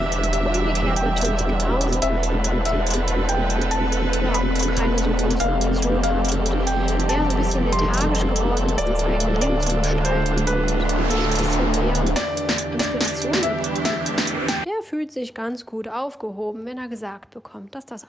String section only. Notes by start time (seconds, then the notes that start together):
Already playing: E3 D4 G4 E5
2.02 C4 A4 B4
5.40 F3 C4 G4 A4
8.78 D3 D4 F4
12.16 E2 E3 D4 G4